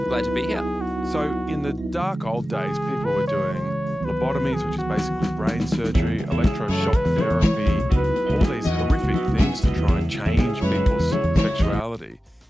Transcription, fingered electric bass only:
\new Staff \with { instrumentName = "Fingered electric bass" } { \clef bass \time 4/4 \key e \major \tempo 4 = 122 r1 | r1 | r1 | e,8 r16 e,16 r8 fis,8 r16 e,16 r16 e,16 e16 r16 e,16 b,,16 |
cis,8 r16 cis,16 r8 e,8 r16 cis,16 r16 cis,16 cis16 r16 cis,16 dis,16 | e,8 r16 e,16 r8 fis,8 r16 e,16 r16 e,16 e16 r16 e,16 a,,16 | }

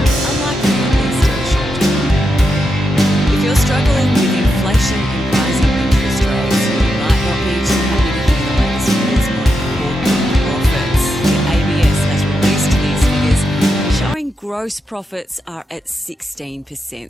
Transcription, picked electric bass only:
\new Staff \with { instrumentName = "Picked electric bass" } { \clef bass \time 4/4 \key g \mixolydian \tempo 4 = 102 f,,8 f,,8 f,,8 f,,8 f,,8 f,,8 d,8 g,,8 | g,,8 g,,8 g,,8 g,,8 g,,8 g,,8 f,8 b,,8 | c,8 c,8 c,8 c,8 c,8 c,8 a,8 a,8 | c,8 c,8 c,8 c,8 c,8 c,8 a,8 a,8 |
f,,8 f,,8 f,,8 f,,8 f,,8 f,,8 d,8 g,,8 | g,,8 g,,8 g,,8 g,,8 g,,8 g,,8 f,8 b,,8 | }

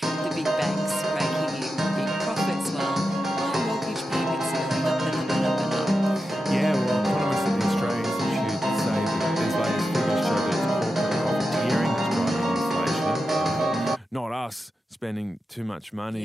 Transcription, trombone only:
\new Staff \with { instrumentName = "Trombone" } { \clef bass \time 4/4 \key c \minor \tempo 4 = 103 r1 | r1 | r4 c'8 bes8 g8 f8 ees8 f8 | g8. bes2 r4 r16 |
r4 c'8 bes8 g8 f8 ees8 f8 | g8. bes2 r4 r16 | }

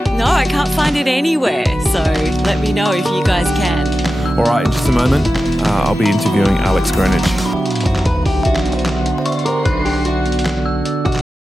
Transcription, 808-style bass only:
\new Staff \with { instrumentName = "808-style bass" } { \clef bass \time 4/4 \key b \minor \tempo 4 = 150 g,,8 g,,4.~ g,,16 r4. r16 | b,,8 b,,8 b,,4.~ b,,16 r4 r16 | b,,2. r8 b,8 | e,,8 e,8 e,,4.~ e,,16 r4 r16 |
g,,8 g,,4.~ g,,16 r4 r16 b,,8 | b,,8 b,,8 b,,4.~ b,,16 r4 r16 | b,,2. r8 b,8 | }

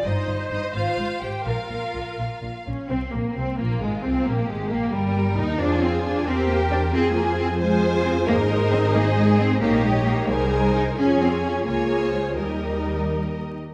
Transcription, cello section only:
\new Staff \with { instrumentName = "Cello section" } { \time 6/8 \key bes \mixolydian \tempo 4. = 88 g,8 g,8 g,8 aes,8 aes,8 aes,8 | bes,8 bes,8 bes,8 bes,8 bes,8 <bes, des'>8 | c'8 bes8 c'8 bes8 aes8 c'8 | bes8 aes8 bes8 g4 ees'8 |
d'8 c'8 d'8 c'8 bes8 d'8 | c'8 bes8 c'8 aes4 c'8 | \key aes \major bes8 aes8 c'8 bes8 aes8 c'8 | bes8 aes8 bes8 g4 ees'8 |
des'8 c'8 des'8 bes4 aes8 | g2~ g8 r8 | }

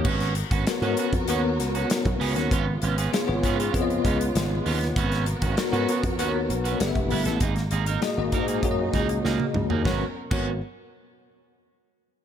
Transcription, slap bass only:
\new Staff \with { instrumentName = "Slap bass" } { \clef bass \time 4/4 \key gis \dorian \tempo 4 = 98 gis,,8. gis,,16 r16 gis,16 r16 eis,16 dis,8 cis,8 r16 b,,16 cis,16 dis,16 | gis,,8 gis,,8 r16 gis,,16 gis,8 eis,8 cis,8 gis,,8 dis,8 | gis,,8. gis,,16 r16 gis,16 r16 eis,16 dis,8 b,,8 g,,16 e,,16 g,,16 a,,16 | gis,,8 gis,,8 r16 gis,,16 gis,8 fis,8 cis,8 cis,16 r16 cis,16 dis,16 |
gis,,16 r8 gis,,8 r2 r8. | }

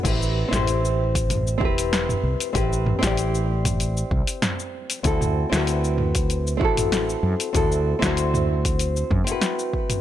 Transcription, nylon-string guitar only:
\new Staff \with { instrumentName = "Nylon-string guitar" } { \time 4/4 \key a \dorian \tempo 4 = 96 <c' e' g' b'>8. <c' e' g' c''>4.~ <c' e' g' c''>16 <c' e' g' b'>4. | <c' e' g' b'>8. <c' e' g' d''>2.~ <c' e' g' d''>16 | <c' e' fis' a'>8. <c' e' fis' b'>4.~ <c' e' fis' b'>16 <c' e' fis' a'>4. | <c' e' fis' a'>8. <c' e' fis' c''>2 <c' e' fis' b'>4~ <c' e' fis' b'>16 | }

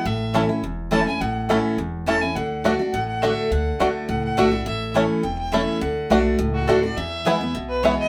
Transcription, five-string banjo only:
\new Staff \with { instrumentName = "Five-string banjo" } { \time 4/4 \key a \major \tempo 4 = 208 r4 <a cis' e'>8 r4. <a cis' e'>8 r8 | r4 <a cis' e'>8 r4. <a cis' e'>8 r8 | r4 <a d' fis'>8 r4. <a d' fis'>8 r8 | r4 <a d' fis'>8 r4. <a d' fis'>8 r8 |
r4 <a cis' e'>8 r4. <a cis' e'>8 r8 | r4 <a d' fis'>8 r4. <a d' fis'>8 r8 | r4 <b e'>8 r4. <b e'>8 r8 | }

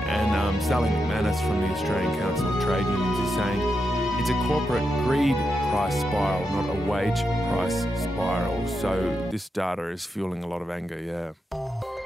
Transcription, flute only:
\new Staff \with { instrumentName = "Flute" } { \time 12/8 \key b \lydian \tempo 4. = 103 gis''4 r8 fis''4. fis''4 ais''2 | dis'''4. b''4. b''2. | a''4. gis''4. fis''4. a''8 r4 | eis''4. cis''4 dis''8 eis''4. cis''4. | }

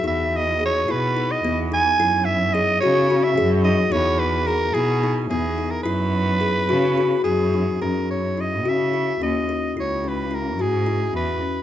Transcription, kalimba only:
\new Staff \with { instrumentName = "Kalimba" } { \time 7/8 \key fis \mixolydian \tempo 4 = 109 dis'4 gis'8 e'8 dis'8 b8 dis'8 | e'4 gis'8 fis'8 fis'8 gis'8 dis'8 | dis'4 gis'8 e'8 dis'8 b8 dis'8 | e'4 gis'8 fis'8 fis'8 gis'8 dis'8 |
cis'4 e'8 fis'8 e'8 cis'8 dis'8 | e'8 cis'8 e'8 fis'8 e'4 cis'8 | }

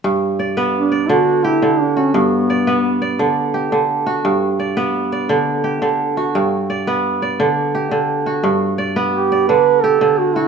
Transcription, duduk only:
\new Staff \with { instrumentName = "Duduk" } { \time 12/8 \key g \major \tempo 4. = 114 r2 d'4 fis'4 e'4 d'8 cis'8 | b2. r2. | r1. | r1. |
r2 g'4 b'4 a'4 fis'8 e'8 | }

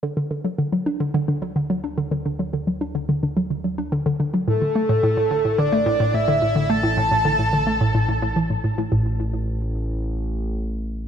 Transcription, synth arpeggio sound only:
\new Staff \with { instrumentName = "Synth arpeggio sound" } { \clef bass \time 4/4 \key d \mixolydian \tempo 4 = 108 d16 d16 d16 fis16 d16 fis16 d'16 d16 d16 d16 fis16 d16 fis16 d'16 d16 d16 | d16 fis16 d16 fis16 d'16 d16 d16 d16 fis16 d16 fis16 d'16 d16 d16 d16 fis16 | a,16 d16 a16 a,16 a,16 a,16 d16 a,16 d16 a16 a,16 a,16 a,16 d16 a,16 d16 | a16 a,16 a,16 a,16 d16 a,16 d16 a16 a,16 a,16 a,16 a,16 e16 a,16 a,16 a,16 |
a,8 r2. r8 | }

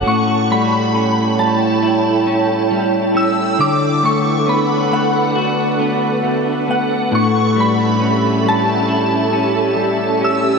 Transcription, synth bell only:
\new Staff \with { instrumentName = "Synth bell" } { \time 4/4 \key a \mixolydian \tempo 4 = 68 cis'''8 b''4 a''2 e'''8 | d'''8 cis'''8 b''8 fis''4 r4 fis''8 | cis'''8 b''4 a''2 e'''8 | }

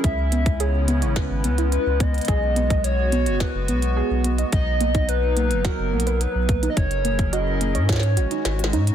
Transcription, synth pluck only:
\new Staff \with { instrumentName = "Synth pluck" } { \time 4/4 \key cis \dorian \tempo 4 = 107 r8 b16 r16 gis'16 r16 b16 cis''16 r8 b16 e'16 r8 b16 r16 | gis'16 r16 b16 dis''16 r8 b16 fis'16 r8 b16 r16 gis'16 r16 b16 dis''16 | r8 ais16 dis'16 r8 ais16 r16 fis'16 r16 ais16 b'16 r8 ais16 dis'16 | r8 ais16 r16 fis'16 r16 ais16 cis''16 r8 fis'16 dis'16 r16 fis'16 dis'16 r16 | }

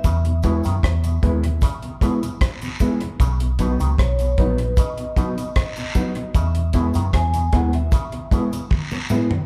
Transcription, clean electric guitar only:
\new Staff \with { instrumentName = "Clean electric guitar" } { \time 4/4 \key e \lydian \tempo 4 = 76 r8 <gis b e'>16 r8. <gis b e'>16 r8. <gis b e'>16 r8. <gis b e'>16 r16 | r8 <fis b dis'>16 r8. <fis b dis'>16 r8. <fis b dis'>16 r8. <fis b dis'>16 r16 | r8 <gis b e'>16 r8. <gis b e'>16 r8. <gis b e'>16 r8. <gis b e'>16 r16 | }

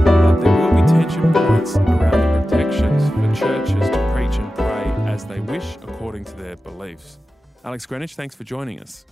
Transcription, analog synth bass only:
\new Staff \with { instrumentName = "Analog synth bass" } { \clef bass \time 4/4 \key e \minor \tempo 4 = 116 e,8. g,16 r16 e,16 e8 e16 e16 r16 a,16 r16 g,16 e,16 dis,16 | d,8. e,16 r16 d,16 d8 a,8 r8 g,8 a,,8~ | a,,8. b,,16 r16 a,,16 a,8 a,16 a,16 r16 e,16 r16 cis,16 e,16 dis,16 | d,8. c,16 r16 d,16 d8 r16 d16 r16 d16 r16 d16 r16 dis,16 | }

